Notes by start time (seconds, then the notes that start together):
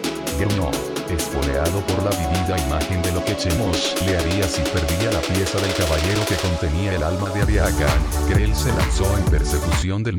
Already playing: C#3 E3 E4, riser
0.03 C#2 E3 G#3 C#4 E4 F#4 G#4, snare, closed hi-hat, cabasa
0.15 closed hi-hat, cabasa
0.27 B4, snare, open hi-hat, cabasa
0.38 C#2 E3 G#3 C#4 E4 C#5, closed hi-hat, cabasa
0.50 snare, closed hi-hat, cabasa
0.62 closed hi-hat, cabasa
0.72 C#2 E3 G#3 C#4 E4 F#4 A4, snare, open hi-hat, cabasa
0.85 closed hi-hat, cabasa
0.96 C#2 E3 C#4 E4 G#4, snare, closed hi-hat, cabasa
1.08 closed hi-hat, cabasa
1.19 snare, open hi-hat, cabasa
1.30 C#2 E3 G#3 C#4 E4 C#5, closed hi-hat, cabasa
1.42 G#4, snare, closed hi-hat, cabasa
1.54 closed hi-hat, cabasa
1.65 C#2 E3 G#3 C#4 E4 F#4, snare, open hi-hat, cabasa
1.77 closed hi-hat, cabasa
1.88 C#2 E3 G#3 C#4 E4 F#4 G#4 D5, snare, closed hi-hat, cabasa
2.00 closed hi-hat, cabasa
2.11 F#5, snare, open hi-hat, cabasa
2.22 C#2 E3 G#3 C#4 E4 C#5, closed hi-hat, cabasa
2.35 snare, closed hi-hat, cabasa
2.46 closed hi-hat, cabasa
2.57 C#2 E3 G#3 C#4 E4 F#4 E5, snare, open hi-hat, cabasa
2.69 closed hi-hat, cabasa
2.80 C#2 E3 G#3 C#4 E4 G#4, snare, closed hi-hat, cabasa
2.92 closed hi-hat, cabasa
3.04 snare, open hi-hat, cabasa
3.15 C#2 E3 G#3 C#4 E4 C#5, closed hi-hat, cabasa
3.27 D5, snare, closed hi-hat, cabasa
3.39 closed hi-hat, cabasa
3.50 C#2 E3 G#3 C#4 E4 F#4 C#5, snare, open hi-hat, cabasa
3.62 closed hi-hat, cabasa
3.73 F#1 E3 F#3 G#3 C#4 E4 G#4 C#5, snare, closed hi-hat, cabasa
3.85 snare, closed hi-hat, cabasa
3.96 E5, snare, open hi-hat, cabasa
4.07 F#1 E3 G#3 C#4 E4 C#5, snare, closed hi-hat, cabasa
4.19 F#1 E3 G#3 C#4 E4 G#4 D5, snare, closed hi-hat, cabasa
4.31 snare, closed hi-hat, cabasa
4.42 C#5, snare, open hi-hat, cabasa
4.53 F#1 E3 G#3 C#4 E4 C#5, snare, closed hi-hat, cabasa
4.65 F#1 E3 G#3 C#4 E4 G#4, snare, closed hi-hat, cabasa
4.77 snare, closed hi-hat, cabasa
4.89 snare, open hi-hat, cabasa
4.99 F#1 E3 G#3 C#4 E4 C#5, snare, closed hi-hat, cabasa
5.11 F#1 E3 G#3 C#4 E4 G#4 B4, snare, closed hi-hat, cabasa
5.23 snare, closed hi-hat, cabasa
5.35 A4, snare, open hi-hat, cabasa
5.46 F#1 E3 G#3 C#4 E4 C#5, snare, closed hi-hat, cabasa
5.57 F#1 E3 G#3 C#4 E4 G#4 C#5, snare, closed hi-hat, cabasa
5.64 snare
5.69 snare, closed hi-hat, cabasa
5.75 snare
5.80 F#1 E3 G#3 C#4 E4 G#4 E5, snare, open hi-hat, cabasa
5.87 snare
5.92 snare, closed hi-hat, cabasa
5.98 snare
6.03 F#1 E3 G#3 C#4 E4 G#4, snare, closed hi-hat, cabasa
6.10 snare
6.15 snare, closed hi-hat, cabasa
6.21 snare
6.26 F#1 E3 G#3 C#4 E4 G#4 C#5, snare, open hi-hat, cabasa
6.33 snare
6.39 snare, closed hi-hat, cabasa
6.44 snare
6.50 C#4 E4 G#4, swell
6.73 C#4 E4 G#4
6.96 C#4 E4 G#4, high tom
7.08 high tom
7.19 C#4 E4 G#4, mid tom
7.31 mid tom
7.42 D2 D4 F#4 A4, kick, closed hi-hat, crash, impact, cabasa
7.54 closed hi-hat, cabasa
7.65 open hi-hat, cabasa
7.77 D2 D4 F#4 D5, closed hi-hat, cabasa
7.89 kick, clap, closed hi-hat, cabasa
8.00 closed hi-hat, cabasa
8.12 D2 D4 F#4 A4, open hi-hat, cabasa
8.23 closed hi-hat, cabasa
8.35 D2 D4 F#4 A4, kick, closed hi-hat, cabasa
8.46 closed hi-hat, cabasa
8.58 open hi-hat, cabasa
8.69 D2 D4 F#4 A4, cross-stick, closed hi-hat, cabasa
8.81 kick, clap, closed hi-hat, cabasa
8.92 D2 D4 F#4 D5, closed hi-hat, cabasa
9.04 open hi-hat, cabasa
9.15 closed hi-hat, cabasa
9.27 D2 D4 F#4 A4, kick, closed hi-hat, cabasa
9.38 closed hi-hat, cabasa
9.50 open hi-hat, cabasa
9.62 D2 D4 F#4 D5, closed hi-hat, cabasa
9.73 kick, clap, closed hi-hat, cabasa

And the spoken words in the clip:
Gruñó espoleado por la vivida imagen de lo que Chemosh le haría si perdía la pieza del caballero que contenía el alma de Ariakan, Krell se lanzó en persecución del